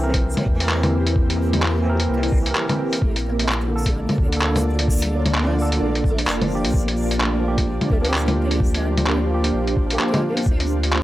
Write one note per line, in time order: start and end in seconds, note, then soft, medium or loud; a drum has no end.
0.00 0.35 C2 loud
0.00 0.55 E3 medium
0.00 2.98 A#3 medium
0.00 0.57 C4 medium
0.00 2.98 C4 medium
0.00 2.98 E4 medium
0.00 2.98 G4 medium
0.00 0.59 A#4 medium
0.00 1.14 C5 medium
0.14 kick loud
0.14 closed hi-hat medium
0.37 closed hi-hat soft
0.37 low bongo soft
0.46 2.08 E2 medium
0.46 kick loud
0.56 1.80 E3 medium
0.60 1.83 C4 medium
0.60 1.85 A#4 medium
0.60 closed hi-hat medium
0.69 clap loud
0.83 closed hi-hat soft
0.83 low bongo medium
1.07 closed hi-hat medium
1.16 3.00 A#4 medium
1.16 kick loud
1.30 closed hi-hat soft
1.53 closed hi-hat medium
1.53 low bongo soft
1.62 clap loud
1.82 2.41 E3 medium
1.82 2.43 C4 medium
1.90 2.45 A#4 medium
2.00 closed hi-hat medium
2.09 2.31 C2 medium
2.23 closed hi-hat soft
2.32 2.54 C2 medium
2.32 kick loud
2.42 2.99 E3 medium
2.42 closed hi-hat medium
2.47 3.01 C4 medium
2.47 3.03 A#4 medium
2.55 clap loud
2.69 closed hi-hat soft
2.69 low bongo medium
2.93 closed hi-hat medium
3.01 4.07 A#1 loud
3.01 10.42 A#3 medium
3.01 11.02 D4 medium
3.01 11.02 F4 medium
3.01 4.86 A4 medium
3.01 8.56 D5 medium
3.01 kick loud
3.16 closed hi-hat soft
3.39 closed hi-hat medium
3.49 clap loud
3.68 4.27 D3 medium
3.72 4.29 A#3 medium
3.76 4.31 A4 medium
3.86 kick loud
3.86 closed hi-hat soft
4.09 closed hi-hat soft
4.09 low bongo soft
4.18 5.80 D2 medium
4.18 kick loud
4.28 5.53 D3 medium
4.28 closed hi-hat medium
4.33 5.56 A#3 medium
4.37 5.58 A4 medium
4.42 clap loud
4.56 closed hi-hat soft
4.56 low bongo medium
4.79 closed hi-hat medium
4.88 kick loud
5.02 closed hi-hat soft
5.26 closed hi-hat medium
5.26 low bongo soft
5.35 clap loud
5.54 6.13 D3 medium
5.54 6.15 A#3 medium
5.62 6.17 A4 medium
5.72 closed hi-hat medium
5.81 6.03 A#1 medium
5.95 closed hi-hat soft
6.04 6.26 A#1 medium
6.04 kick loud
6.18 closed hi-hat medium
6.27 6.66 F1 medium
6.27 clap loud
6.42 closed hi-hat soft
6.42 low bongo medium
6.47 7.39 F3 medium
6.47 7.42 A#3 medium
6.55 7.44 G4 medium
6.65 6.73 C2 medium
6.65 closed hi-hat medium
6.73 7.79 A#1 loud
6.73 10.42 G4 medium
6.73 kick loud
6.88 closed hi-hat soft
7.11 closed hi-hat medium
7.20 clap loud
7.40 7.99 F3 medium
7.44 8.01 A#3 medium
7.44 8.03 G4 medium
7.58 kick loud
7.58 closed hi-hat soft
7.81 closed hi-hat soft
7.81 low bongo soft
7.90 9.52 D2 medium
7.90 kick loud
8.01 9.25 F3 medium
8.01 closed hi-hat soft
8.05 9.28 A#3 medium
8.05 9.30 G4 medium
8.14 clap loud
8.28 closed hi-hat soft
8.28 low bongo medium
8.51 closed hi-hat medium
8.60 10.44 C5 medium
8.60 kick loud
8.74 closed hi-hat soft
8.97 closed hi-hat soft
8.97 low bongo medium
9.06 clap loud
9.26 9.85 F3 medium
9.26 9.87 A#3 medium
9.34 9.89 G4 medium
9.44 closed hi-hat soft
9.53 9.75 A#1 medium
9.67 closed hi-hat soft
9.76 9.98 A#1 medium
9.76 kick loud
9.87 10.43 F3 medium
9.87 closed hi-hat soft
9.91 10.45 A#3 medium
9.91 10.47 G4 medium
9.99 clap medium
10.14 closed hi-hat soft
10.14 low bongo medium
10.37 closed hi-hat medium
10.46 11.02 D2 medium
10.46 11.02 C4 medium
10.46 11.02 A4 medium
10.46 11.02 D5 medium
10.46 kick loud
10.60 closed hi-hat soft
10.83 closed hi-hat medium
10.93 clap medium